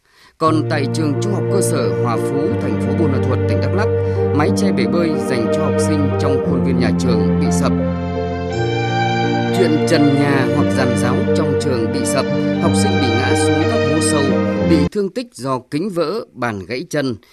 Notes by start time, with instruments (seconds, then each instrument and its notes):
0.46 grand piano A#2, cello section A#2, harp A#2, viola section D4 A#4
0.71 harp F3
0.81 grand piano A#3
0.93 harp A#3
1.15 harp D4, grand piano F4
1.38 harp A#4
1.49 grand piano D5
1.60 harp D4
1.82 grand piano A#4, harp D5
2.05 harp A#4
2.16 grand piano F4
2.28 harp D4
2.49 cello section G2, harp G2, grand piano G2
2.72 harp D3
2.84 grand piano A#3
2.94 harp A#3
3.16 harp D4, grand piano G4
3.37 harp A#4
3.49 grand piano D5
3.60 harp D4
3.82 grand piano A#4, harp D5
4.04 harp A#4
4.16 grand piano G4
4.26 harp D4
4.47 harp G2, grand piano G2, viola section D#4 A#4
4.70 harp G3
4.81 grand piano A#3
4.91 harp A#3
5.13 harp D#4, grand piano G4
5.35 harp A#4
5.46 grand piano D#5
5.57 harp D#4
5.78 grand piano A#4, harp D#5
6.01 harp A#4
6.12 grand piano G4
6.23 harp D#4
6.44 grand piano F2, cello section F2, harp F2, viola section C4 A4
6.67 harp C3
6.78 grand piano C4
6.90 harp C4
7.11 harp F4, grand piano A4
7.33 harp A4
7.45 grand piano F5
7.56 harp C5
7.79 grand piano C5, violin section C5, harp F5
8.02 harp C5
8.16 grand piano A4
8.29 harp A4
8.51 harp A#2, grand piano A#2, cello section A#2, viola section D4 A#4, violin section G5, triangle
8.88 grand piano F3, harp D4
9.22 grand piano D4 A#4, harp A#4
9.55 grand piano A#3, violin section F5, harp F5
9.89 grand piano D4 A#4, harp D5, violin section F5
10.23 grand piano F3, harp F4, violin section D5
10.57 harp G2, cello section G2, grand piano G2
10.92 grand piano D3, harp D4
11.25 grand piano D4 A#4, harp A#4
11.59 grand piano A#3, harp G5
11.92 grand piano D4 A#4, harp D5, violin section D5
12.28 grand piano D3, harp G4
12.63 harp G2, grand piano G2, viola section D#4 A#4, violin section G5
12.97 grand piano G3, harp D#4
13.30 grand piano D#4 A#4, harp A#4
13.63 grand piano A#3, violin section D#5, harp G5
13.96 grand piano D#4 A#4, harp D#5, violin section D#5
14.28 grand piano G3, harp G4, violin section C5
14.60 grand piano F2, harp F2, cello section F2, viola section C4 A4